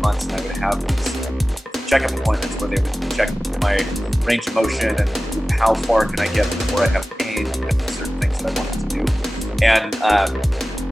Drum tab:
HH |xxx-x-x-xxxxxxx-|xxx-x-x-xxx-x-x-|xxx-x-x-xxx-x-x-|xxx-x-x-xxx-x-x-|
SH |-xx---x---x--xx-|--x---x---x---x-|--x---x---x---x-|--x---x---x---x-|
SD |-o-ooo----oooo--|-o-rooro-r-oor--|-o-ooo----oooo--|-o-rooro-r-oor--|
BD |o---------o-----|o---------o-----|o---------o-----|o---------o-----|

HH |xxx-x-xxxxx-xxx-|x-x-x-x-x-x-x-x-|x-x-x-x-x-x-x-x-|x-x-x-x-x-x-x-x-|
SH |-xx---x---xx-xx-|--x---x---x---x-|--x---x---x---x-|--x---x---x---x-|
SD |-o-ooo--oooooooo|-o-rooro-r-oor--|-o-ooo----oooo--|-o-rooro-r-oor--|
BD |o---------o--o--|o---------o-----|o---------o-----|o---------o-----|